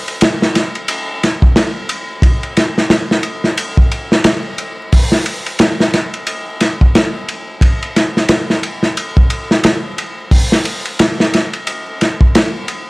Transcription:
0.08 ride soft
0.21 snare loud
0.21 ride medium
0.42 snare medium
0.55 snare soft
0.55 ride medium
0.75 ride soft
0.88 ride medium
1.23 snare soft
1.23 ride medium
1.42 kick loud
1.56 snare loud
1.56 ride medium
1.89 ride medium
2.22 kick loud
2.22 ride medium
2.43 ride soft
2.57 snare medium
2.57 ride medium
2.78 snare soft
2.90 snare loud
2.90 ride medium
3.11 snare medium
3.23 ride medium
3.44 snare soft
3.57 ride medium
3.77 kick medium
3.92 ride medium
4.12 snare medium
4.24 snare loud
4.24 ride medium
4.58 ride medium
4.92 kick loud
4.92 open hi-hat medium
5.12 snare medium
5.26 ride medium
5.46 ride soft
5.59 snare loud
5.59 ride medium
5.80 snare medium
5.94 snare soft
5.94 ride medium
6.14 ride soft
6.27 ride medium
6.60 snare soft
6.60 ride medium
6.81 kick medium
6.95 snare loud
6.95 ride medium
7.29 ride medium
7.61 kick loud
7.61 ride medium
7.83 ride soft
7.96 snare soft
7.96 ride medium
8.17 snare soft
8.29 snare loud
8.29 ride medium
8.50 snare soft
8.63 ride medium
8.83 snare soft
8.97 ride medium
9.17 kick loud
9.30 ride medium
9.51 snare soft
9.64 snare loud
9.64 ride medium
9.98 ride medium
10.31 kick loud
10.31 open hi-hat medium
10.52 snare medium
10.65 ride medium
10.85 ride soft
10.99 snare loud
10.99 ride medium
11.20 snare medium
11.34 snare soft
11.34 ride medium
11.53 ride soft
11.67 ride medium
12.01 snare soft
12.01 ride medium
12.21 kick medium
12.35 snare loud
12.35 ride medium
12.68 ride medium

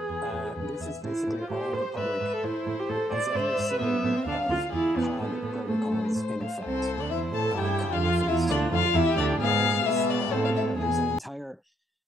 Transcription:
0.00 0.81 G#4 soft
0.00 0.79 B4 soft
0.09 0.18 E2 soft
0.09 0.42 G#4 soft
0.33 0.41 E2 soft
0.46 0.51 A4 soft
0.57 0.65 E2 soft
0.57 0.82 B4 soft
0.81 0.89 E2 soft
0.81 1.04 E5 soft
1.04 1.12 A2 soft
1.04 1.36 E4 soft
1.04 1.27 C5 soft
1.27 1.35 A2 soft
1.27 1.51 C5 soft
1.40 1.49 F4 soft
1.50 1.58 A2 soft
1.50 1.75 G4 medium
1.50 1.74 C5 soft
1.50 1.98 C5 soft
1.73 1.81 A2 soft
1.73 1.97 C5 medium
1.73 1.97 C5 soft
1.97 2.06 G#2 soft
1.97 2.34 B4 medium
1.97 2.21 D5 soft
1.97 2.46 E5 soft
2.21 2.29 G#2 soft
2.21 2.43 D5 soft
2.33 2.45 A4 medium
2.43 2.52 A2 soft
2.43 2.81 E4 medium
2.43 2.66 C5 soft
2.43 3.34 C5 soft
2.67 2.75 A2 soft
2.67 2.89 C5 soft
2.79 2.91 G4 medium
2.89 2.98 A2 soft
2.89 3.11 A4 medium
2.89 3.11 C5 soft
3.12 3.20 A2 soft
3.12 3.33 C5 soft
3.12 3.37 D5 medium
3.34 3.43 G#2 medium
3.34 3.69 C5 medium
3.34 3.56 D5 soft
3.34 3.79 E5 medium
3.57 3.67 G#2 soft
3.57 3.79 D5 soft
3.70 3.80 B4 medium
3.79 3.89 A2 medium
3.79 4.18 B3 medium
3.79 4.03 C5 soft
3.79 4.25 E5 medium
4.03 4.11 A2 medium
4.03 4.25 C5 soft
4.16 4.26 C4 soft
4.25 4.34 D2 soft
4.25 4.35 D4 medium
4.25 4.48 F5 soft
4.25 4.71 F5 medium
4.49 4.57 D2 soft
4.49 4.58 F4 medium
4.49 4.71 F5 soft
4.72 4.80 E2 soft
4.72 4.98 E4 medium
4.72 5.21 G#4 medium
4.72 4.95 D5 soft
4.96 5.04 E2 soft
4.96 5.20 B3 medium
4.96 5.20 D5 soft
5.20 5.28 A2 soft
5.20 5.70 B3 medium
5.20 5.63 A4 soft
5.20 5.44 C5 soft
5.43 5.51 A2 soft
5.43 5.68 C5 soft
5.68 5.76 A2 soft
5.68 6.17 A3 soft
5.68 6.06 A4 soft
5.68 5.92 C5 soft
5.92 6.01 A2 soft
5.92 6.16 C5 soft
6.05 6.15 B4 soft
6.16 6.24 A2 soft
6.16 6.42 C5 soft
6.16 6.40 C5 soft
6.40 6.49 A2 soft
6.40 6.64 C5 soft
6.40 6.64 F5 soft
6.63 6.99 C2 medium
6.63 6.97 C4 medium
6.63 7.08 A4 soft
6.63 7.01 C5 medium
6.98 7.12 D2 medium
6.98 7.12 D4 medium
6.98 7.10 D5 medium
7.10 7.33 E2 medium
7.10 7.34 E4 medium
7.10 7.56 C5 medium
7.10 7.19 E5 medium
7.34 7.57 A2 medium
7.34 7.57 A4 medium
7.34 7.59 A5 medium
7.57 7.91 G2 medium
7.57 8.02 E4 medium
7.57 7.91 G4 medium
7.57 7.94 G5 medium
7.92 8.26 F2 medium
7.92 8.29 F4 medium
7.92 8.27 F5 medium
8.03 8.93 F4 medium
8.27 8.51 E2 medium
8.27 8.51 E4 medium
8.27 8.36 E5 medium
8.49 8.71 D2 medium
8.49 8.72 D4 medium
8.49 8.58 D5 medium
8.71 8.79 F2 medium
8.71 8.96 F4 medium
8.71 8.97 F5 medium
8.94 9.03 E2 medium
8.94 9.20 E4 medium
8.94 9.39 G4 medium
8.94 9.17 E5 loud
9.17 9.40 D2 medium
9.17 9.41 D4 medium
9.17 9.25 D5 medium
9.40 9.83 G#2 medium
9.40 9.89 B3 medium
9.40 9.85 G#4 medium
9.40 9.87 F5 loud
9.85 10.31 B2 medium
9.85 10.34 G#3 medium
9.85 10.33 B4 medium
9.85 10.11 E5 medium
10.10 10.34 D5 medium
10.32 10.77 A2 medium
10.32 10.79 C4 medium
10.32 10.79 A4 medium
10.32 10.44 C5 medium
10.45 10.49 F5 medium
10.56 10.64 E5 medium
10.78 11.19 E2 soft
10.78 11.19 B3 soft
10.78 11.19 G#4 medium
10.78 11.19 G#5 medium

